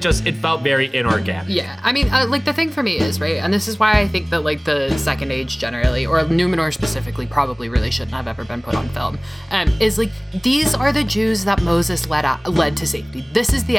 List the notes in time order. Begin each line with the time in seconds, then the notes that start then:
0.10 A2, kick, ride
0.43 ride
0.75 ride
1.06 F#2, ride
1.10 snare
1.39 ride
1.71 ride
2.02 G2, kick, ride
2.35 ride
2.67 ride
2.97 F#2, snare, ride
3.30 ride
3.62 ride
3.93 E2, kick, ride
4.26 ride
4.57 ride
4.88 D2, snare, ride
5.20 ride
5.52 ride
5.83 C#2, kick, ride
6.14 ride
6.47 ride
6.79 A1, snare, ride
7.13 ride
7.44 ride
7.76 E1, kick, ride
8.08 ride
8.40 ride
8.70 F#1, snare, ride
9.03 ride
9.35 ride
9.67 G#1, kick, snare, ride
9.98 ride
10.32 ride
10.62 A1, snare, ride
10.95 ride
11.26 snare, ride
11.57 B1, kick, ride
11.90 ride
12.21 ride
12.52 D2, snare, ride
12.84 ride
13.18 ride
13.49 E2, kick, snare, ride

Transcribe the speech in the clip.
just it felt very inorganic. Yeah, I mean, uh, like the thing for me is right, and this is why I think that like the Second Age generally, or Numenor specifically, probably really shouldn't have ever been put on film. Um, is like these are the Jews that Moses led out, led to safety. This is the